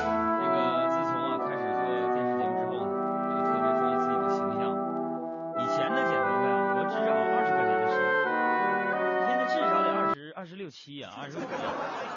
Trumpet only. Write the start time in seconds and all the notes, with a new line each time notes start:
0.03 E5
1.39 D5
2.07 D#5
2.76 E5
5.54 E5
5.89 C5
6.23 B4
6.74 G4
6.90 F#4
7.91 C5
8.25 B4
8.92 D#5
9.61 E5
9.94 E5